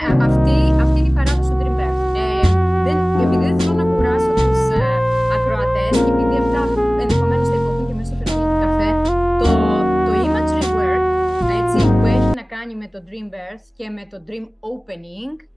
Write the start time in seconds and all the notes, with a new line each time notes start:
0.07 C2 D#3 A#3 C4 F#4 D5, brush sweep
0.15 D#4
1.26 brush sweep, snare, hi-hat pedal
1.31 F#4
2.43 F2, brush sweep, snare
3.15 F3 A3
3.20 C4 D#4
3.25 F#4
3.59 brush sweep, snare, hi-hat pedal
3.67 A4
3.98 D#2
4.37 C2, snare
4.75 A#1, brush sweep
4.81 C5
5.57 C5
5.91 G#3 A#3 C4, brush sweep, snare, hi-hat pedal
5.95 C#4 F4 A#4
6.76 G#4
7.09 F1 A#4, brush sweep, snare
8.26 brush sweep, snare, hi-hat pedal
8.30 D#4
9.05 snare
9.09 F4
9.44 D#2 F#3 A#3 C#4 D#4 F#4 F5, brush sweep, snare
10.24 D#4
10.61 F#4, brush sweep, snare, hi-hat pedal
11.41 A#1 F4
11.74 G#3 A#3
11.78 G#1 C4 D#4, brush sweep, snare
11.84 F#3 D#4